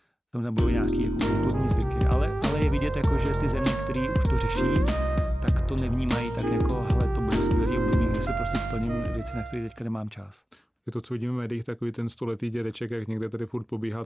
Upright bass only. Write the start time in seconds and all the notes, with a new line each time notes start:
0.59 F1
1.19 G1
1.81 C2
2.11 G#1
2.42 F#1
3.04 F1
3.65 G1
4.25 F1
4.87 C2
5.48 F1
6.10 A#1
6.71 C2
7.32 F#1
7.94 F1
8.54 G1
9.15 C2
9.77 F#1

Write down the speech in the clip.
Tam budou nějaké jako kulturní zvyky, ale, ale je vidět, jako, že ty země, které už to řeší, tak to nevnímají tak jako, hele, to bude skvělý období, kdy se prostě splním věci, na které teďka nemám čas. Je to, co vidíme v médiích, takový ten stoletý dědeček, jak někde tady furt pobíhá